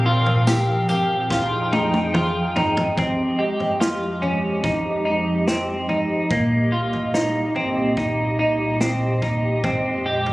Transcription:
Already playing: A#2 F3 C4 A#4 F5
0.06 F4
0.26 floor tom
0.47 G4, snare, tambourine
0.89 G4, floor tom, tambourine
1.30 F2 D#4 F4 G#4 G5, kick, snare
1.73 D#4, high tom
1.94 high tom
2.14 F4, mid tom
2.56 D#4, floor tom
2.77 floor tom
2.97 F2 F3 G#3 C4 G4 D#5, kick, floor tom
3.39 G4
3.60 floor tom
3.80 F4, snare
4.22 C#4, floor tom
4.64 D#4, kick, floor tom
5.05 D#4
5.47 C4, snare
5.89 D#4, floor tom
6.31 C2 A#2 A#3 G4, kick, floor tom
6.72 F4
6.93 floor tom
7.14 D#4, snare
7.56 C4, floor tom
7.97 D#4, kick, floor tom
8.39 D#4
8.81 C4, snare
9.22 D#4, kick, floor tom
9.64 F2 G#3 C4, kick, floor tom
10.06 G4
10.26 floor tom

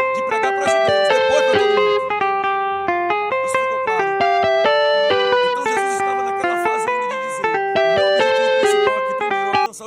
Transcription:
0.00 C5
0.31 A4
0.43 G4
0.66 G4 E5
0.89 D5
1.10 A4 C5
1.53 G4 G#4
1.77 C5
2.10 G#4
2.21 G4
2.44 G4
2.88 F4
3.10 G#4
3.32 C5
3.55 C5
3.87 A4
3.99 G4
4.21 G4 F5
4.44 E5
4.65 A4 D5
5.10 G4 B4
5.32 B4
5.66 A4
5.77 G4
6.00 G4
6.44 F4
6.65 A4
6.88 B4
7.11 C5
7.44 A4
7.54 G4
7.76 G4 E5
7.98 D5
8.19 A4 C5
8.63 G4 G#4
8.87 C5
9.21 G#4
9.31 G4
9.53 G4 G#5

